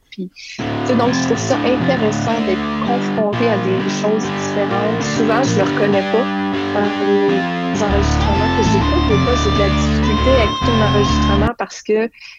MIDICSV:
0, 0, Header, 1, 6, 480
1, 0, Start_track
1, 0, Tempo, 455581
1, 636, Time_signature, 4, 2, 24, 8
1, 12090, End_track
2, 0, Start_track
2, 0, Title_t, "Lead electric guitar"
2, 0, Program_c, 0, 29
2, 8645, Note_on_c, 0, 69, 73
2, 9288, Note_on_c, 0, 72, 96
2, 9301, Note_off_c, 0, 69, 0
2, 9582, Note_off_c, 0, 72, 0
2, 9590, Note_on_c, 0, 74, 105
2, 10234, Note_off_c, 0, 74, 0
2, 10246, Note_on_c, 0, 74, 86
2, 10331, Note_off_c, 0, 74, 0
2, 10567, Note_on_c, 0, 72, 70
2, 11959, Note_off_c, 0, 72, 0
2, 12090, End_track
3, 0, Start_track
3, 0, Title_t, "Overdriven electric guitar"
3, 0, Program_c, 1, 29
3, 620, Note_on_c, 1, 38, 76
3, 626, Note_on_c, 1, 45, 86
3, 636, Note_on_c, 1, 50, 81
3, 1097, Note_off_c, 1, 38, 0
3, 1101, Note_on_c, 1, 41, 66
3, 1106, Note_off_c, 1, 45, 0
3, 1106, Note_off_c, 1, 50, 0
3, 1111, Note_on_c, 1, 53, 78
3, 1112, Note_on_c, 1, 48, 76
3, 1411, Note_off_c, 1, 41, 0
3, 1416, Note_on_c, 1, 45, 73
3, 1419, Note_off_c, 1, 48, 0
3, 1424, Note_off_c, 1, 53, 0
3, 1424, Note_on_c, 1, 52, 74
3, 1430, Note_on_c, 1, 57, 85
3, 1575, Note_off_c, 1, 45, 0
3, 1580, Note_on_c, 1, 38, 78
3, 1584, Note_off_c, 1, 52, 0
3, 1587, Note_off_c, 1, 57, 0
3, 1588, Note_on_c, 1, 45, 92
3, 1591, Note_on_c, 1, 50, 85
3, 1892, Note_off_c, 1, 38, 0
3, 1896, Note_on_c, 1, 41, 65
3, 1898, Note_off_c, 1, 45, 0
3, 1902, Note_on_c, 1, 48, 79
3, 1905, Note_off_c, 1, 50, 0
3, 1909, Note_on_c, 1, 53, 78
3, 2050, Note_off_c, 1, 41, 0
3, 2054, Note_on_c, 1, 38, 65
3, 2061, Note_off_c, 1, 48, 0
3, 2065, Note_off_c, 1, 53, 0
3, 2065, Note_on_c, 1, 45, 80
3, 2069, Note_on_c, 1, 50, 78
3, 2368, Note_off_c, 1, 50, 0
3, 2376, Note_off_c, 1, 38, 0
3, 2376, Note_off_c, 1, 45, 0
3, 2380, Note_on_c, 1, 50, 87
3, 2389, Note_on_c, 1, 57, 86
3, 2398, Note_on_c, 1, 62, 78
3, 3018, Note_off_c, 1, 50, 0
3, 3022, Note_on_c, 1, 43, 72
3, 3028, Note_off_c, 1, 57, 0
3, 3030, Note_on_c, 1, 50, 75
3, 3032, Note_off_c, 1, 62, 0
3, 3034, Note_on_c, 1, 55, 82
3, 3330, Note_off_c, 1, 43, 0
3, 3345, Note_off_c, 1, 50, 0
3, 3346, Note_off_c, 1, 55, 0
3, 3502, Note_on_c, 1, 46, 86
3, 3505, Note_on_c, 1, 53, 94
3, 3510, Note_on_c, 1, 58, 80
3, 3977, Note_off_c, 1, 46, 0
3, 3981, Note_on_c, 1, 43, 64
3, 3984, Note_off_c, 1, 53, 0
3, 3988, Note_on_c, 1, 50, 65
3, 3989, Note_off_c, 1, 58, 0
3, 3997, Note_on_c, 1, 55, 66
3, 4441, Note_off_c, 1, 43, 0
3, 4450, Note_off_c, 1, 50, 0
3, 4453, Note_off_c, 1, 55, 0
3, 4454, Note_on_c, 1, 43, 85
3, 4462, Note_on_c, 1, 50, 85
3, 4466, Note_on_c, 1, 55, 92
3, 4939, Note_off_c, 1, 43, 0
3, 4943, Note_on_c, 1, 46, 79
3, 4946, Note_off_c, 1, 50, 0
3, 4947, Note_off_c, 1, 55, 0
3, 4953, Note_on_c, 1, 53, 74
3, 4954, Note_on_c, 1, 58, 76
3, 5262, Note_off_c, 1, 46, 0
3, 5264, Note_off_c, 1, 53, 0
3, 5267, Note_off_c, 1, 58, 0
3, 5268, Note_on_c, 1, 50, 78
3, 5278, Note_on_c, 1, 57, 69
3, 5284, Note_on_c, 1, 62, 79
3, 5424, Note_off_c, 1, 50, 0
3, 5425, Note_on_c, 1, 43, 79
3, 5433, Note_off_c, 1, 57, 0
3, 5436, Note_off_c, 1, 62, 0
3, 5436, Note_on_c, 1, 50, 82
3, 5438, Note_on_c, 1, 55, 81
3, 5743, Note_off_c, 1, 43, 0
3, 5749, Note_off_c, 1, 50, 0
3, 5750, Note_off_c, 1, 55, 0
3, 5755, Note_on_c, 1, 46, 73
3, 5758, Note_on_c, 1, 53, 78
3, 5767, Note_on_c, 1, 58, 86
3, 5908, Note_off_c, 1, 46, 0
3, 5912, Note_off_c, 1, 53, 0
3, 5912, Note_on_c, 1, 43, 66
3, 5916, Note_on_c, 1, 50, 70
3, 5918, Note_off_c, 1, 58, 0
3, 5925, Note_on_c, 1, 55, 90
3, 6227, Note_off_c, 1, 43, 0
3, 6227, Note_off_c, 1, 55, 0
3, 6229, Note_off_c, 1, 50, 0
3, 6240, Note_on_c, 1, 55, 84
3, 6249, Note_on_c, 1, 62, 76
3, 6249, Note_on_c, 1, 67, 92
3, 6874, Note_on_c, 1, 43, 70
3, 6875, Note_off_c, 1, 55, 0
3, 6877, Note_on_c, 1, 50, 76
3, 6879, Note_off_c, 1, 62, 0
3, 6879, Note_off_c, 1, 67, 0
3, 6886, Note_on_c, 1, 55, 86
3, 7188, Note_off_c, 1, 43, 0
3, 7190, Note_off_c, 1, 50, 0
3, 7194, Note_off_c, 1, 55, 0
3, 7206, Note_on_c, 1, 55, 78
3, 7211, Note_on_c, 1, 62, 78
3, 7214, Note_on_c, 1, 67, 87
3, 7674, Note_off_c, 1, 55, 0
3, 7676, Note_off_c, 1, 62, 0
3, 7677, Note_on_c, 1, 53, 71
3, 7678, Note_off_c, 1, 67, 0
3, 7687, Note_on_c, 1, 60, 75
3, 7690, Note_on_c, 1, 65, 87
3, 8149, Note_off_c, 1, 53, 0
3, 8150, Note_on_c, 1, 43, 84
3, 8154, Note_off_c, 1, 60, 0
3, 8156, Note_off_c, 1, 65, 0
3, 8161, Note_on_c, 1, 50, 83
3, 8165, Note_on_c, 1, 55, 99
3, 8310, Note_off_c, 1, 43, 0
3, 8314, Note_on_c, 1, 38, 93
3, 8316, Note_off_c, 1, 50, 0
3, 8318, Note_off_c, 1, 55, 0
3, 8321, Note_on_c, 1, 45, 95
3, 8329, Note_on_c, 1, 50, 90
3, 8780, Note_off_c, 1, 38, 0
3, 8784, Note_on_c, 1, 41, 77
3, 8786, Note_off_c, 1, 45, 0
3, 8790, Note_on_c, 1, 48, 78
3, 8795, Note_off_c, 1, 50, 0
3, 8800, Note_on_c, 1, 53, 86
3, 9103, Note_off_c, 1, 41, 0
3, 9106, Note_off_c, 1, 48, 0
3, 9110, Note_off_c, 1, 53, 0
3, 9116, Note_on_c, 1, 45, 80
3, 9120, Note_on_c, 1, 52, 86
3, 9129, Note_on_c, 1, 57, 79
3, 9266, Note_off_c, 1, 45, 0
3, 9271, Note_on_c, 1, 38, 92
3, 9273, Note_off_c, 1, 57, 0
3, 9274, Note_off_c, 1, 52, 0
3, 9278, Note_on_c, 1, 45, 83
3, 9278, Note_on_c, 1, 50, 89
3, 9586, Note_off_c, 1, 38, 0
3, 9589, Note_off_c, 1, 45, 0
3, 9589, Note_off_c, 1, 50, 0
3, 9594, Note_on_c, 1, 41, 80
3, 9597, Note_on_c, 1, 48, 78
3, 9600, Note_on_c, 1, 53, 81
3, 9750, Note_off_c, 1, 41, 0
3, 9753, Note_off_c, 1, 48, 0
3, 9754, Note_off_c, 1, 53, 0
3, 9755, Note_on_c, 1, 38, 73
3, 9763, Note_on_c, 1, 45, 81
3, 9766, Note_on_c, 1, 50, 100
3, 10050, Note_off_c, 1, 50, 0
3, 10059, Note_off_c, 1, 45, 0
3, 10063, Note_on_c, 1, 50, 92
3, 10067, Note_off_c, 1, 38, 0
3, 10073, Note_on_c, 1, 57, 103
3, 10079, Note_on_c, 1, 62, 101
3, 10705, Note_off_c, 1, 50, 0
3, 10710, Note_off_c, 1, 57, 0
3, 10710, Note_on_c, 1, 38, 71
3, 10710, Note_on_c, 1, 45, 85
3, 10713, Note_off_c, 1, 62, 0
3, 10717, Note_on_c, 1, 50, 90
3, 11014, Note_off_c, 1, 38, 0
3, 11024, Note_off_c, 1, 45, 0
3, 11028, Note_off_c, 1, 50, 0
3, 11187, Note_on_c, 1, 41, 89
3, 11200, Note_on_c, 1, 48, 92
3, 11203, Note_on_c, 1, 53, 102
3, 11662, Note_off_c, 1, 41, 0
3, 11666, Note_on_c, 1, 38, 79
3, 11667, Note_off_c, 1, 48, 0
3, 11671, Note_on_c, 1, 45, 80
3, 11674, Note_off_c, 1, 53, 0
3, 11680, Note_on_c, 1, 50, 88
3, 12090, Note_off_c, 1, 38, 0
3, 12090, Note_off_c, 1, 45, 0
3, 12090, Note_off_c, 1, 50, 0
3, 12090, End_track
4, 0, Start_track
4, 0, Title_t, "Picked electric bass"
4, 0, Program_c, 2, 34
4, 8318, Note_on_c, 2, 26, 87
4, 8765, Note_off_c, 2, 26, 0
4, 8801, Note_on_c, 2, 29, 78
4, 9098, Note_off_c, 2, 29, 0
4, 9121, Note_on_c, 2, 33, 80
4, 9266, Note_off_c, 2, 33, 0
4, 9273, Note_on_c, 2, 26, 77
4, 9574, Note_off_c, 2, 26, 0
4, 9602, Note_on_c, 2, 29, 71
4, 9749, Note_off_c, 2, 29, 0
4, 9757, Note_on_c, 2, 26, 90
4, 10056, Note_off_c, 2, 26, 0
4, 10082, Note_on_c, 2, 38, 84
4, 10677, Note_off_c, 2, 38, 0
4, 10728, Note_on_c, 2, 26, 76
4, 11021, Note_off_c, 2, 26, 0
4, 11192, Note_on_c, 2, 29, 81
4, 11640, Note_off_c, 2, 29, 0
4, 11670, Note_on_c, 2, 26, 84
4, 12090, Note_off_c, 2, 26, 0
4, 12090, End_track
5, 0, Start_track
5, 0, Title_t, "Muted overdriven electric guitar strokes"
5, 3343, Note_on_c, 9, 29, 47
5, 3448, Note_off_c, 9, 29, 0
5, 11026, Note_on_c, 9, 29, 58
5, 11132, Note_off_c, 9, 29, 0
5, 12090, End_track
6, 0, Start_track
6, 0, Title_t, "Muted picked electric bass strokes"
6, 11036, Note_on_c, 9, 29, 38
6, 11141, Note_off_c, 9, 29, 0
6, 12090, End_track
0, 0, End_of_file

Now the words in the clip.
Puis, donc, je trouve ça intéressant d'être confronté à des choses différentes. Souvent, je me reconnais pas dans les enregistrements que j'écoute. Des fois, j'ai de la difficulté à écouter un enregistrement parce que